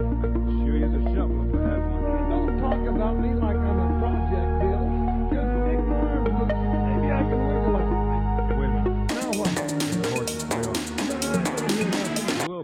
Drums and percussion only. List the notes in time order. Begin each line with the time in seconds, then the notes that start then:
9.09 kick, snare, shaker
9.21 shaker
9.33 open hi-hat, claves, shaker
9.45 snare, low conga, shaker
9.57 kick, shaker
9.69 shaker
9.80 snare, open hi-hat, shaker
9.92 low conga, shaker
10.04 kick, snare, shaker
10.16 claves, shaker
10.28 open hi-hat, shaker
10.39 shaker
10.51 kick, shaker
10.63 shaker
10.75 snare, open hi-hat, shaker
10.87 shaker
10.98 kick, snare, claves, shaker
11.10 shaker
11.22 open hi-hat, shaker
11.34 low conga, shaker
11.46 kick, shaker
11.57 shaker
11.69 snare, open hi-hat, shaker
11.81 low conga, claves, shaker
11.93 kick, snare, shaker
12.05 shaker
12.16 open hi-hat, shaker
12.28 snare, shaker
12.40 kick, shaker